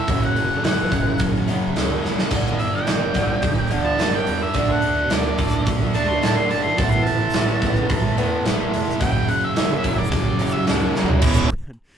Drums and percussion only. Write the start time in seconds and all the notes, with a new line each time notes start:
0.08 kick, open hi-hat
0.36 open hi-hat
0.64 snare, open hi-hat
0.92 kick, open hi-hat
1.20 kick, open hi-hat
1.49 open hi-hat
1.76 snare, open hi-hat
2.05 snare
2.18 snare
2.31 kick, open hi-hat, splash
2.60 open hi-hat
2.87 snare, open hi-hat
3.14 kick, snare, open hi-hat
3.42 kick, open hi-hat
3.71 open hi-hat
3.99 snare, open hi-hat
4.27 open hi-hat
4.54 kick, open hi-hat
4.82 open hi-hat
5.10 snare, open hi-hat
5.38 kick, open hi-hat
5.67 kick, open hi-hat
5.95 open hi-hat
6.23 snare, open hi-hat
6.51 open hi-hat
6.78 kick, open hi-hat
7.07 open hi-hat
7.34 snare, open hi-hat
7.62 kick, snare, open hi-hat
7.90 kick, open hi-hat
8.18 open hi-hat
8.46 snare, open hi-hat
8.74 open hi-hat
9.01 kick, open hi-hat
9.28 open hi-hat
9.56 snare, open hi-hat
9.84 kick, open hi-hat
10.12 kick, open hi-hat
10.39 open hi-hat
10.67 snare, open hi-hat
10.95 snare
11.08 floor tom
11.22 kick, crash